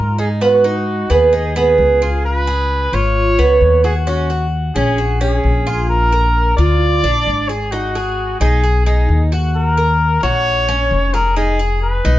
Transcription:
0.00 1.03 G#2 medium
0.00 0.17 F4 medium
0.00 0.15 A#4 medium
0.18 0.41 D#4 medium
0.18 0.29 G#4 medium
0.41 0.64 B3 medium
0.41 1.13 F#4 medium
0.64 1.09 D#4 medium
1.10 1.74 D#2 medium
1.10 1.32 B3 medium
1.10 1.56 G#4 medium
1.33 1.55 D#4 medium
1.56 2.00 B3 medium
1.56 2.21 G#4 medium
1.78 2.86 C#2 medium
2.02 2.46 F4 medium
2.25 2.96 B4 medium
2.47 2.92 G#4 medium
2.92 3.35 G#1 medium
2.92 3.37 F4 medium
2.92 3.84 C#5 loud
3.38 3.60 C#2 medium
3.38 3.83 B3 medium
3.61 4.69 D#2 medium
3.84 4.06 F#4 medium
3.84 3.95 G#4 medium
4.07 4.29 C#4 medium
4.07 4.46 F#4 medium
4.30 4.74 F#4 medium
4.75 5.40 A#1 medium
4.75 4.98 C#4 medium
4.75 5.18 G#4 medium
4.98 5.20 F#4 medium
5.21 5.65 C#4 medium
5.21 5.86 G#4 medium
5.44 6.52 A#1 medium
5.67 6.11 F4 medium
5.89 6.54 A#4 medium
6.12 6.57 A#4 medium
6.57 7.00 D2 medium
6.57 7.02 F4 medium
6.57 7.50 D5 loud
7.03 7.25 A#1 medium
7.03 7.48 D4 medium
7.26 8.34 G#1 medium
7.49 7.73 G#4 medium
7.49 7.71 G#4 medium
7.71 7.94 D#4 medium
7.71 8.40 F#4 medium
7.95 8.39 G#4 medium
8.40 9.05 B1 medium
8.40 8.63 D#4 medium
8.40 8.83 G#4 medium
8.63 8.86 G#4 medium
8.86 9.30 D#4 medium
8.86 9.25 G#4 medium
9.09 10.17 D#2 medium
9.32 9.76 F#4 medium
9.56 10.19 A#4 medium
9.77 10.22 A#4 medium
10.22 10.87 A#1 medium
10.22 10.67 F#4 medium
10.22 11.16 C#5 loud
10.68 11.13 C#4 medium
10.91 11.99 F1 medium
11.14 11.36 G#4 medium
11.14 11.36 A#4 medium
11.36 11.59 D#4 medium
11.36 11.79 G#4 loud
11.59 12.04 G#4 medium
11.82 12.18 B4 medium
12.04 12.18 B1 medium
12.04 12.18 D#4 medium

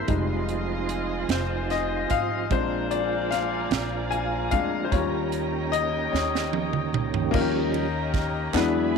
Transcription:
0.00 2.46 C4 medium
0.00 2.45 C6 medium
0.07 1.25 F1 medium
0.07 4.88 F3 medium
0.07 0.61 G3 soft
0.07 0.62 G#3 soft
0.07 2.48 D#4 medium
0.07 0.62 D#4 medium
0.07 4.88 F4 medium
0.07 2.48 D#5 medium
0.07 2.47 F5 medium
0.07 2.47 G#5 medium
0.07 kick loud
0.07 closed hi-hat medium
0.49 closed hi-hat medium
0.89 closed hi-hat medium
1.29 2.05 F1 loud
1.29 1.68 C5 medium
1.29 snare loud
1.29 closed hi-hat medium
1.70 2.08 D#5 medium
1.70 snare soft
1.70 closed hi-hat soft
2.10 2.47 G#1 medium
2.10 2.52 F5 loud
2.10 kick medium
2.10 closed hi-hat medium
2.50 3.67 A#1 loud
2.50 4.51 G#3 medium
2.50 7.30 A#3 medium
2.50 4.51 C4 soft
2.50 4.90 D4 medium
2.50 4.51 D4 medium
2.50 2.92 C5 medium
2.50 4.90 D5 medium
2.50 4.90 F5 medium
2.50 4.90 G#5 medium
2.50 7.30 A#5 medium
2.50 kick loud
2.50 closed hi-hat medium
2.91 3.28 D5 medium
2.91 closed hi-hat medium
3.31 3.40 F5 medium
3.31 snare soft
3.31 closed hi-hat medium
3.71 4.47 A#1 loud
3.71 snare loud
3.71 closed hi-hat medium
4.11 4.52 G#5 medium
4.11 closed hi-hat medium
4.51 4.89 D2 medium
4.51 4.88 G#3 medium
4.51 4.88 C4 soft
4.51 4.88 D4 medium
4.51 4.82 F5 medium
4.51 kick medium
4.51 closed hi-hat medium
4.84 4.92 C5 medium
4.92 6.09 D#2 loud
4.92 7.32 D#3 medium
4.92 7.30 G3 medium
4.92 7.30 C#4 medium
4.92 7.32 C#4 medium
4.92 7.31 F4 medium
4.92 7.32 G4 medium
4.92 5.68 C#5 medium
4.92 7.32 C#5 medium
4.92 7.32 D#5 medium
4.92 7.32 G5 medium
4.92 kick loud
4.92 closed hi-hat medium
5.32 closed hi-hat medium
5.72 6.14 D#5 loud
5.72 closed hi-hat medium
6.13 6.90 D#2 medium
6.13 6.50 C#5 medium
6.13 snare medium
6.35 snare medium
6.53 high tom medium
6.73 mid tom medium
6.93 7.30 C#2 medium
6.93 mid tom medium
7.14 floor tom medium
7.31 8.51 D#2 loud
7.31 8.50 D#3 medium
7.31 7.87 F3 medium
7.31 7.88 G3 medium
7.31 8.23 A#3 loud
7.31 8.24 C#4 medium
7.31 7.88 C#4 medium
7.31 8.25 D#4 medium
7.31 7.41 F4 medium
7.31 kick loud
7.31 crash medium
7.35 8.25 A#4 loud
7.35 8.55 C#5 medium
7.35 8.54 D#5 medium
7.35 8.54 G5 medium
7.35 8.54 A#5 medium
7.41 8.28 G4 medium
7.74 ride medium
8.14 kick medium
8.14 snare soft
8.14 ride medium
8.53 8.98 E2 loud
8.53 8.98 E3 medium
8.53 8.98 F#3 medium
8.53 8.98 G#3 medium
8.53 8.98 B3 medium
8.53 8.98 D4 medium
8.53 8.98 E4 medium
8.53 8.98 G#4 medium
8.53 8.98 D5 medium
8.53 8.98 E5 medium
8.53 8.98 G#5 medium
8.53 8.98 B5 medium
8.53 snare medium
8.53 clap loud
8.57 8.98 D4 medium
8.57 8.98 B4 medium

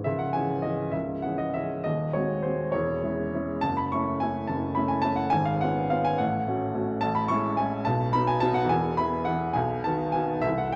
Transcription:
0.04 0.34 C#1 soft
0.04 0.34 C#2 medium
0.04 0.19 E5 medium
0.19 0.34 F#5 medium
0.33 0.61 E3 soft
0.33 0.61 C#4 soft
0.33 0.62 G#4 soft
0.33 0.63 G#5 medium
0.62 0.91 E3 soft
0.62 0.91 C#4 soft
0.62 0.91 G#4 soft
0.62 0.93 D#5 medium
0.92 1.23 C#1 soft
0.92 1.23 C#2 soft
0.92 1.23 E5 medium
1.22 1.52 E3 soft
1.22 1.52 C#4 soft
1.22 1.52 G#4 soft
1.22 1.39 F#5 medium
1.38 1.54 D#5 medium
1.54 1.82 E3 soft
1.54 1.82 C#4 soft
1.54 1.82 G#4 soft
1.54 1.84 E5 medium
1.84 2.13 D#1 soft
1.84 2.13 D#2 medium
1.84 2.13 D#5 medium
2.13 2.41 G#3 soft
2.13 2.41 C4 soft
2.13 2.41 F#4 soft
2.13 2.43 C#5 medium
2.43 2.71 G#3 soft
2.43 2.71 C4 soft
2.43 2.71 F#4 soft
2.43 2.73 C5 medium
2.72 3.03 E1 soft
2.72 3.03 E2 medium
2.72 3.61 C#5 medium
3.03 3.30 G#3 soft
3.03 3.30 C#4 soft
3.03 3.30 E4 soft
3.34 3.60 G#3 soft
3.34 3.60 C#4 soft
3.34 3.60 E4 soft
3.61 3.91 F#1 soft
3.61 3.91 F#2 medium
3.61 3.76 A5 medium
3.77 3.91 B5 medium
3.92 4.18 A3 soft
3.92 4.19 C#4 soft
3.92 4.19 E4 soft
3.92 4.20 C#6 medium
4.20 4.46 A3 soft
4.20 4.47 C#4 soft
4.20 4.47 E4 soft
4.20 4.48 G#5 medium
4.47 4.75 F#1 soft
4.47 4.75 F#2 medium
4.47 4.75 A5 medium
4.75 5.01 A3 soft
4.75 5.01 C#4 soft
4.75 5.01 E4 soft
4.75 4.89 B5 medium
4.88 5.03 G#5 medium
5.02 5.29 A3 soft
5.02 5.29 C#4 soft
5.02 5.29 E4 soft
5.02 5.17 A5 medium
5.16 5.31 F#5 medium
5.30 5.60 G#1 medium
5.30 5.60 G#2 medium
5.30 5.45 G#5 loud
5.45 5.60 F5 medium
5.61 5.88 B3 soft
5.61 5.89 C#4 soft
5.61 5.89 F4 soft
5.61 5.90 F#5 medium
5.90 6.17 B3 soft
5.90 6.17 C#4 soft
5.90 6.17 F4 soft
5.90 6.05 F5 medium
6.05 6.19 G#5 medium
6.18 6.47 A1 medium
6.18 6.46 A2 medium
6.18 7.02 F#5 medium
6.47 6.72 A3 soft
6.47 6.72 C#4 soft
6.47 6.72 F#4 soft
6.75 7.00 A3 soft
6.75 7.00 C#4 medium
6.75 7.00 F#4 medium
7.01 7.30 A1 medium
7.01 7.30 A2 medium
7.01 7.16 A5 medium
7.15 7.30 B5 medium
7.28 7.55 G#3 soft
7.28 7.56 C#4 soft
7.28 7.56 E4 medium
7.28 7.57 C#6 loud
7.57 7.84 G#3 soft
7.57 7.84 C#4 soft
7.57 7.84 E4 soft
7.57 7.86 G#5 medium
7.85 8.13 B1 medium
7.85 8.14 B2 medium
7.85 8.13 A5 medium
8.13 8.40 F#3 soft
8.13 8.40 B3 soft
8.13 8.40 D#4 medium
8.13 8.27 B5 medium
8.27 8.42 G#5 medium
8.40 8.67 F#3 medium
8.40 8.68 B3 medium
8.40 8.68 D#4 medium
8.40 8.55 A5 loud
8.54 8.69 F#5 medium
8.65 8.95 E2 medium
8.69 8.98 E1 medium
8.69 8.98 G#5 medium
8.97 9.24 E3 soft
8.97 9.25 B3 soft
8.97 9.25 E4 medium
8.97 9.26 B5 medium
9.25 9.53 E3 soft
9.25 9.53 B3 soft
9.25 9.53 E4 soft
9.25 9.55 F#5 medium
9.53 9.84 B1 medium
9.53 9.84 B2 medium
9.53 9.84 G#5 medium
9.84 10.12 D#3 soft
9.84 10.13 B3 soft
9.84 10.13 F#4 soft
9.84 10.14 A5 medium
10.12 10.41 D#3 soft
10.12 10.42 B3 soft
10.12 10.42 F#4 medium
10.12 10.43 G#5 medium
10.39 10.71 C1 medium
10.39 10.73 C2 medium
10.39 10.58 E5 loud
10.58 10.74 F#5 medium

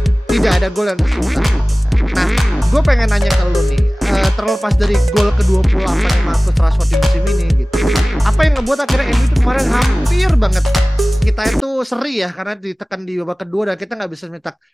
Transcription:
0.06 kick loud
0.06 closed hi-hat medium
0.29 0.51 G#1 medium
0.29 0.38 G#4 medium
0.29 open hi-hat loud
0.43 0.49 G#4 medium
0.43 closed hi-hat medium
0.52 kick loud
0.52 clap loud
0.52 closed hi-hat soft
0.76 open hi-hat loud
0.89 closed hi-hat medium
0.99 1.34 B1 loud
0.99 kick loud
0.99 closed hi-hat soft
1.12 clap soft
1.22 open hi-hat loud
1.36 1.57 G#1 loud
1.36 closed hi-hat medium
1.45 kick loud
1.45 clap loud
1.45 closed hi-hat medium
1.59 1.90 G#1 medium
1.69 open hi-hat loud
1.82 closed hi-hat medium
1.92 2.14 G#1 medium
1.92 kick loud
1.92 closed hi-hat soft
2.15 2.60 G#1 loud
2.15 open hi-hat loud
2.29 closed hi-hat medium
2.38 kick loud
2.38 clap loud
2.38 closed hi-hat soft
2.62 2.96 G#1 loud
2.62 open hi-hat loud
2.75 closed hi-hat medium
2.85 kick loud
2.85 closed hi-hat medium
2.99 3.30 G#1 loud
3.08 open hi-hat loud
3.22 3.28 C#5 medium
3.22 clap soft
3.22 closed hi-hat medium
3.31 3.77 G#1 loud
3.31 3.40 C#5 medium
3.31 kick loud
3.31 clap loud
3.31 closed hi-hat medium
3.55 3.76 G#4 loud
3.55 open hi-hat loud
3.68 closed hi-hat medium
3.78 kick loud
3.78 closed hi-hat medium
4.01 4.23 G#1 loud
4.01 open hi-hat loud
4.15 closed hi-hat medium
4.24 kick loud
4.24 clap loud
4.24 closed hi-hat soft
4.48 4.85 C#5 medium
4.48 open hi-hat loud
4.61 closed hi-hat medium
4.71 4.93 F#1 medium
4.71 kick loud
4.71 closed hi-hat medium
4.85 clap soft
4.94 5.06 A#1 loud
4.94 5.03 B4 medium
4.94 open hi-hat loud
5.08 5.14 B4 medium
5.08 closed hi-hat medium
5.17 kick loud
5.17 clap loud
5.17 closed hi-hat medium
5.31 5.63 B1 medium
5.41 open hi-hat loud
5.54 closed hi-hat medium
5.64 5.86 G#1 medium
5.64 kick loud
5.64 closed hi-hat medium
5.87 6.32 G#1 loud
5.87 open hi-hat loud
6.01 closed hi-hat medium
6.10 kick loud
6.10 clap loud
6.10 closed hi-hat medium
6.34 6.68 G#1 loud
6.34 open hi-hat loud
6.47 closed hi-hat medium
6.57 kick loud
6.57 closed hi-hat medium
6.71 7.02 G#1 loud
6.80 open hi-hat loud
6.94 7.00 C#5 medium
6.94 clap soft
6.94 closed hi-hat medium
7.04 7.49 G#1 medium
7.04 7.12 C#5 medium
7.04 kick loud
7.04 clap loud
7.04 closed hi-hat medium
7.27 7.48 G#4 medium
7.27 open hi-hat loud
7.40 closed hi-hat medium
7.50 kick loud
7.50 closed hi-hat medium
7.73 7.95 G#1 loud
7.73 7.82 G#4 medium
7.73 open hi-hat loud
7.87 7.93 G#4 medium
7.87 open hi-hat medium
7.97 8.18 G#1 loud
7.97 kick loud
7.97 clap loud
8.20 8.65 G#1 loud
8.20 open hi-hat loud
8.34 closed hi-hat medium
8.43 kick loud
8.43 closed hi-hat medium
8.57 clap soft
8.66 open hi-hat loud
8.80 closed hi-hat medium
8.90 9.11 G#1 loud
8.90 kick loud
8.90 clap loud
8.90 closed hi-hat medium
9.13 9.35 A#1 loud
9.13 snare medium
9.13 open hi-hat loud
9.27 closed hi-hat medium
9.36 9.58 G#1 medium
9.36 kick loud
9.36 closed hi-hat medium
9.36 shaker soft
9.59 10.04 G#1 medium
9.59 open hi-hat loud
9.59 shaker medium
9.73 closed hi-hat medium
9.73 shaker medium
9.82 kick loud
9.82 clap loud
9.82 closed hi-hat medium
9.82 shaker soft
10.05 10.41 G#1 loud
10.05 open hi-hat loud
10.05 shaker medium
10.20 closed hi-hat medium
10.20 shaker soft
10.29 kick loud
10.29 closed hi-hat medium
10.29 shaker soft
10.43 10.74 G#1 loud
10.53 open hi-hat loud
10.53 shaker medium
10.66 10.72 C#5 medium
10.66 clap soft
10.66 closed hi-hat medium
10.66 shaker medium
10.75 11.21 G#1 loud
10.75 10.84 C#5 medium
10.75 kick loud
10.75 clap loud
10.75 closed hi-hat medium
10.75 shaker soft
10.99 11.20 G#4 loud
10.99 open hi-hat loud
10.99 shaker medium
11.12 closed hi-hat medium
11.12 shaker medium
11.22 kick loud
11.22 closed hi-hat medium
11.22 shaker soft
11.45 11.60 G#1 loud
11.45 open hi-hat loud
11.45 shaker loud

